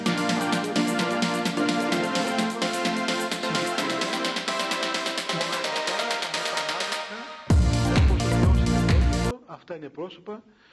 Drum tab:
CC |----------------|----------------|----------------|----------------|
HH |xooxxxoxxxoxxxox|xxoxxxooxxoxxxox|xooxxxoxxxoxxxox|xxoxxxooxxox----|
SH |xx-xxx-xxx-xxx-x|xx-xxx-xxx-xxx-x|xx-xxx-xxx-xxx-x|xx-xxx-xxx-x----|
CP |----------------|----------------|----------------|----------------|
SD |o-o-o-o-o-o-o-o-|o-o-o-o-o-o-o-o-|oooooooooooooooo|oooooooooooo----|
BD |----------------|----------------|----------------|----------------|

CC |x---------------|
HH |xooxxxo-xxoxxxox|
SH |xx-xxx-xxx-xxx-x|
CP |----x-------x---|
SD |-------r--------|
BD |o---o---o---o---|